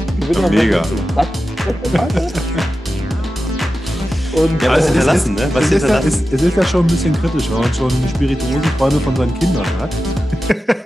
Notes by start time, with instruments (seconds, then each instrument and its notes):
Already playing: sub bass A1, string machine A3 E4 A4 D5, ambient pad C4 A4 E5 G5
0.08 acid bass A2, kick, closed hi-hat, ride
0.22 snare
0.33 sub bass A1, acid bass E3, open hi-hat, ride
0.47 closed hi-hat
0.58 acid bass A2, kick, snare, clap, closed hi-hat, ride
0.72 snare, open hi-hat
0.84 sub bass A1, acid bass G2, open hi-hat, ride
0.97 snare, closed hi-hat
1.09 acid bass A3, kick, closed hi-hat, ride
1.22 snare, ride
1.34 acid bass A2, sub bass A2, kick, open hi-hat, ride
1.48 acid bass A2, snare, closed hi-hat
1.59 acid bass A2, kick, clap, closed hi-hat, ride
1.73 acid bass A3
1.85 sub bass A1, acid bass C3, open hi-hat, ride
1.98 sub bass E2, acid bass A2, open hi-hat
2.10 acid bass A2, string machine A3 E4 G4 C5, ambient pad C4, kick, closed hi-hat, ride, crash
2.23 ambient pad A4, closed hi-hat
2.35 sub bass A1, acid bass E3, ambient pad E5, open hi-hat, ride
2.48 closed hi-hat
2.60 acid bass A2, kick, snare, clap, closed hi-hat, ride
2.74 closed hi-hat
2.85 sub bass A1, acid bass G2, open hi-hat, ride
2.99 snare, closed hi-hat
3.11 acid bass A3, kick, closed hi-hat, ride
3.24 snare, closed hi-hat
3.36 sub bass A1, acid bass A2, ambient pad G5, open hi-hat, ride
3.49 acid bass A3, closed hi-hat
3.61 acid bass A2, kick, snare, clap, closed hi-hat, ride
3.75 snare, closed hi-hat
3.86 sub bass A1, acid bass A2, open hi-hat, ride
4.00 sub bass A1, acid bass G3, closed hi-hat
4.12 acid bass A2, kick, closed hi-hat, ride
4.25 snare, closed hi-hat
4.37 sub bass A1, acid bass E3, open hi-hat, ride
4.50 closed hi-hat
4.62 acid bass A2, kick, snare, clap, closed hi-hat, ride
4.75 open hi-hat
4.87 sub bass A1, acid bass G2, vibraphone G4, open hi-hat, ride
5.01 vibraphone G4, snare, closed hi-hat
5.12 acid bass A3, kick, closed hi-hat, ride
5.26 closed hi-hat, ride
5.38 sub bass A1, acid bass A2, open hi-hat, ride
5.51 acid bass A3, vibraphone G4, snare, closed hi-hat
5.63 acid bass A2, kick, snare, clap, closed hi-hat, ride
5.76 closed hi-hat, ride
5.88 sub bass A1, acid bass A2, open hi-hat, ride
6.01 sub bass A1, acid bass G3, open hi-hat
6.13 acid bass A2, string machine E5, kick, closed hi-hat, ride
6.27 closed hi-hat
6.38 sub bass A1, acid bass E3, open hi-hat, ride
6.52 closed hi-hat
6.63 acid bass A2, kick, snare, clap, closed hi-hat, ride
6.77 closed hi-hat
6.89 sub bass A1, acid bass G2, open hi-hat, ride
7.02 snare, closed hi-hat
7.14 acid bass A3, kick, closed hi-hat, ride
7.27 snare, closed hi-hat
7.39 sub bass A1, acid bass A2, open hi-hat, ride
7.53 acid bass A3, closed hi-hat
7.64 acid bass A2, kick, snare, clap, closed hi-hat, ride
7.78 snare, closed hi-hat
7.90 sub bass A1, acid bass A2, open hi-hat, ride
8.03 sub bass A1, acid bass G3, closed hi-hat
8.15 acid bass A2, kick, closed hi-hat, ride
8.28 snare, closed hi-hat
8.40 sub bass A1, acid bass E3, open hi-hat, ride
8.53 closed hi-hat
8.65 acid bass A2, kick, snare, clap, closed hi-hat, ride
8.79 open hi-hat
8.91 sub bass A1, acid bass G2, open hi-hat, ride
9.04 snare, closed hi-hat
9.16 acid bass A3, kick, closed hi-hat, ride
9.29 closed hi-hat, ride
9.41 sub bass A1, acid bass A2, open hi-hat, ride
9.54 acid bass A3, snare, closed hi-hat
9.66 acid bass A2, kick, snare, clap, closed hi-hat, ride
9.79 closed hi-hat, ride
9.91 sub bass A1, acid bass A2, open hi-hat, ride
10.05 sub bass A1, acid bass G3, open hi-hat
10.17 acid bass A2, string machine A4 C5, kick, closed hi-hat, ride
10.30 closed hi-hat
10.42 sub bass A1, acid bass E3, open hi-hat, ride